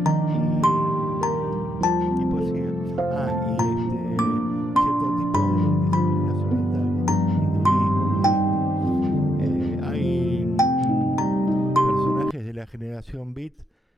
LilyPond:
<<
  \new Staff \with { instrumentName = "Music box" } { \time 3/4 \key c \dorian \tempo 4 = 102 bes''4 c'''4 bes''4 | a''2 r4 | bes''4 d'''4 c'''4 | b''4 b''4. r8 |
bes''4 c'''4 g''4~ | g''2~ g''8 r8 | g''4 bes''4 c'''4 | }
  \new Staff \with { instrumentName = "Felt piano" } { \time 3/4 \key c \dorian r2. | r2 f''8 a''8 | r2. | r2. |
r2. | r2. | r2. | }
  \new Staff \with { instrumentName = "Felt piano" } { \clef bass \time 3/4 \key c \dorian ees8 bes8 g'4 bes'4 | f8 c'8 a'4 c''4 | bes,8 f8 bes4 d'4 | g,8 d8 f4 b4 |
g,8 ees8 g4 ees'4 | f,8 d8 f,8 c8 f4 | c8 ees'8 g8 ees'8 g'8 ees'8 | }
  \new Staff \with { instrumentName = "Ambient pad" } { \clef bass \time 3/4 \key c \dorian << { <ees, bes, g>2. | <f, a>2. | <bes, d'>2. | <g, b>2. |
<g, ees c'>2. | <f, d bes>4 <f, a>2 | <c ees'>2. | } \\ { r2. | c2. | f2.~ | f2. |
g2. | f4 c2 | g2. | } >> }
>>